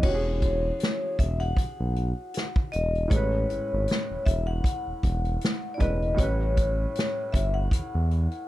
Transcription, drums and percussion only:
0.03 kick, crash
0.42 kick, closed hi-hat
0.80 snare, closed hi-hat
1.19 kick, closed hi-hat
1.40 closed hi-hat
1.57 kick, closed hi-hat
1.96 closed hi-hat
2.34 snare, closed hi-hat
2.56 kick
2.73 closed hi-hat
2.95 closed hi-hat
3.11 kick, closed hi-hat
3.50 closed hi-hat
3.88 snare, closed hi-hat
4.26 kick, closed hi-hat
4.64 kick, closed hi-hat
5.03 kick, closed hi-hat
5.25 closed hi-hat
5.41 snare, closed hi-hat
5.80 kick, closed hi-hat
6.02 closed hi-hat
6.18 kick, closed hi-hat
6.57 kick, closed hi-hat
6.95 snare, closed hi-hat
7.34 kick, closed hi-hat
7.71 kick, closed hi-hat
8.11 closed hi-hat
8.32 closed hi-hat

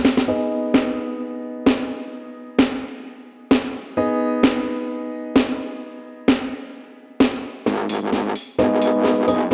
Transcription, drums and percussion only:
0.05 snare, open hi-hat, shaker
0.17 snare, shaker
0.74 snare
1.66 snare
2.59 snare
3.51 snare
4.43 snare
5.36 snare
6.28 snare
7.20 snare
7.66 snare
7.89 open hi-hat
8.12 snare
8.36 open hi-hat
8.59 snare
8.82 open hi-hat
9.05 snare
9.28 open hi-hat

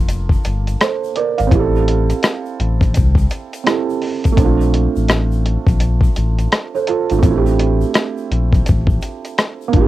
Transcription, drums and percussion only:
0.09 closed hi-hat, shaker
0.29 kick, shaker
0.44 closed hi-hat, shaker
0.67 closed hi-hat, shaker
0.81 cross-stick, closed hi-hat, shaker
1.04 shaker
1.16 closed hi-hat
1.38 closed hi-hat, shaker
1.52 kick, closed hi-hat, shaker
1.75 shaker
1.88 closed hi-hat
2.10 closed hi-hat, shaker
2.23 cross-stick, closed hi-hat, shaker
2.46 shaker
2.60 closed hi-hat
2.81 kick, closed hi-hat, shaker
2.94 kick, closed hi-hat, shaker
3.15 kick, shaker
3.30 closed hi-hat, shaker
3.53 closed hi-hat, shaker
3.66 cross-stick, closed hi-hat, shaker
3.90 shaker
4.02 open hi-hat
4.24 kick, closed hi-hat, shaker
4.37 kick, closed hi-hat, shaker
4.61 shaker
4.74 closed hi-hat
4.96 shaker
5.08 cross-stick, closed hi-hat, shaker
5.32 shaker
5.46 closed hi-hat
5.67 kick, closed hi-hat, shaker
5.80 closed hi-hat, shaker
6.01 kick, shaker
6.15 closed hi-hat, shaker
6.39 closed hi-hat, shaker
6.52 cross-stick, closed hi-hat, shaker
6.75 shaker
6.87 closed hi-hat
7.10 closed hi-hat, shaker
7.23 kick, closed hi-hat, shaker
7.46 shaker
7.60 closed hi-hat
7.81 shaker
7.94 cross-stick, closed hi-hat, shaker
8.17 shaker
8.32 closed hi-hat
8.53 kick, closed hi-hat, shaker
8.66 kick, closed hi-hat, shaker
8.87 kick, shaker
9.01 closed hi-hat, shaker
9.25 closed hi-hat, shaker
9.38 cross-stick, closed hi-hat, shaker
9.61 shaker
9.73 kick, closed hi-hat

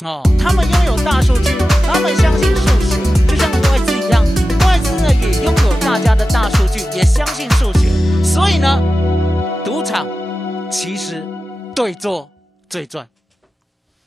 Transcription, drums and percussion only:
0.25 kick, closed hi-hat, ride, tambourine
0.39 tambourine
0.49 kick, open hi-hat, ride, tambourine
0.62 cross-stick, closed hi-hat, ride, tambourine
0.73 kick, snare, clap, closed hi-hat, ride, tambourine
0.87 closed hi-hat, tambourine
0.97 open hi-hat, ride, tambourine
1.11 closed hi-hat, ride, tambourine
1.22 kick, closed hi-hat, ride, tambourine
1.35 closed hi-hat, ride
1.45 open hi-hat, ride, tambourine
1.59 closed hi-hat, tambourine
1.70 kick, snare, clap, closed hi-hat, ride, tambourine
1.83 snare, closed hi-hat
1.94 open hi-hat, ride, tambourine
2.07 snare, tambourine
2.18 kick, closed hi-hat, ride, tambourine
2.32 tambourine
2.43 kick, open hi-hat, ride, tambourine
2.56 cross-stick, closed hi-hat, tambourine
2.66 kick, snare, clap, closed hi-hat, ride, tambourine
2.80 closed hi-hat, tambourine
2.91 open hi-hat, ride, tambourine
3.05 closed hi-hat, tambourine
3.15 kick, closed hi-hat, ride, tambourine
3.29 cross-stick, closed hi-hat, ride
3.39 clap, open hi-hat, ride, tambourine
3.53 snare, closed hi-hat, tambourine
3.64 kick, snare, clap, closed hi-hat, open hi-hat, tambourine
3.77 closed hi-hat
3.88 open hi-hat, ride, tambourine
4.02 tambourine
4.12 kick, closed hi-hat, ride, tambourine
4.26 tambourine
4.36 kick, open hi-hat, ride, tambourine
4.50 cross-stick, closed hi-hat, ride, tambourine
4.60 kick, snare, clap, closed hi-hat, ride, tambourine
4.74 closed hi-hat, tambourine
4.85 open hi-hat, ride, tambourine
4.98 closed hi-hat, ride, tambourine
5.09 kick, closed hi-hat, ride, tambourine
5.22 closed hi-hat, ride
5.32 open hi-hat, ride, tambourine
5.46 closed hi-hat, tambourine
5.57 kick, snare, clap, closed hi-hat, ride, tambourine
5.71 snare, closed hi-hat
5.81 open hi-hat, ride, tambourine
5.94 snare, tambourine
6.05 kick, closed hi-hat, tambourine
6.19 closed hi-hat, tambourine
6.30 kick, open hi-hat, tambourine
6.43 cross-stick, closed hi-hat, tambourine
6.54 kick, clap, closed hi-hat, tambourine
6.67 closed hi-hat, tambourine
6.78 open hi-hat, tambourine
6.92 closed hi-hat, tambourine
7.02 kick, closed hi-hat, tambourine
7.16 cross-stick, closed hi-hat
7.26 clap, open hi-hat, tambourine
7.40 closed hi-hat, tambourine
7.51 kick, clap, closed hi-hat, tambourine
7.64 closed hi-hat
7.75 kick, crash

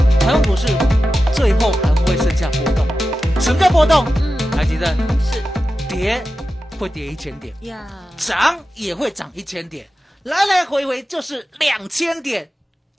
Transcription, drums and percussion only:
0.10 shekere
0.21 open hi-hat, mid tom, percussion blips, shekere
0.34 shekere
0.44 finger snap, kick, shekere
0.57 closed hi-hat, percussion blips
0.67 open hi-hat, mid tom, shekere
0.80 open hi-hat, percussion blips, shekere
0.90 kick, shekere
1.04 percussion blips
1.14 kick, open hi-hat, percussion blips, shekere
1.26 percussion blips, shekere
1.37 finger snap, kick, shekere
1.60 open hi-hat, percussion blips, shekere
1.73 closed hi-hat, percussion blips, shekere
1.84 kick, percussion blips, shekere
1.97 closed hi-hat, percussion blips, shekere
2.07 open hi-hat, mid tom, percussion blips, shekere
2.20 shekere
2.30 finger snap, kick, percussion blips, shekere
2.43 closed hi-hat
2.53 open hi-hat, mid tom, shekere
2.66 open hi-hat, percussion blips, shekere
2.76 kick, shekere
2.90 percussion blips
3.00 open hi-hat, shekere
3.13 percussion blips, shekere
3.23 finger snap, kick, shekere
3.36 closed hi-hat, percussion blips
3.46 open hi-hat, shekere
3.60 shekere
3.70 kick, shekere
3.83 shekere
3.93 open hi-hat, mid tom, shekere
4.06 shekere
4.16 kick, shekere
4.39 open hi-hat, mid tom, shekere
4.52 open hi-hat, shekere
4.62 kick, shekere
4.86 kick, open hi-hat, percussion blips, shekere
4.99 shekere
5.09 kick, shekere
5.32 open hi-hat, percussion blips, shekere
5.45 percussion blips, shekere
5.55 kick, shekere
5.69 percussion blips, shekere
5.79 open hi-hat, mid tom, shekere
5.92 shekere
6.02 kick, shekere
6.25 open hi-hat, mid tom, shekere
6.38 open hi-hat, shekere
6.49 kick, shekere
6.62 percussion blips
6.72 open hi-hat, shekere
6.85 percussion blips, shekere
6.95 kick, shekere
7.18 open hi-hat, shekere
7.31 shekere
7.42 kick, shekere
7.54 shekere
7.65 open hi-hat, mid tom, shekere
7.77 shekere
7.88 kick, shekere
8.11 open hi-hat, mid tom, shekere
8.24 open hi-hat, shekere
8.34 kick, shekere
8.58 kick, open hi-hat, percussion blips, shekere
8.71 shekere
8.81 kick, shekere
9.04 open hi-hat, percussion blips, shekere
9.17 percussion blips, shekere
9.28 kick, shekere
9.41 percussion blips, shekere
9.51 open hi-hat, mid tom, shekere
9.64 shekere
9.73 kick, shekere
9.87 shekere
9.97 open hi-hat, mid tom, shekere
10.10 open hi-hat, shekere
10.21 kick, shekere
10.34 percussion blips
10.44 open hi-hat, shekere
10.57 percussion blips, shekere
10.67 kick, shekere
10.90 open hi-hat, shekere
11.04 shekere

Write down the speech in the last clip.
台湾股市最后还会不会剩下波动？什么叫波动？嗯嗯，还记得嗯是。跌会跌一千点，呀，涨也会涨一千点，来来回回就是两千点。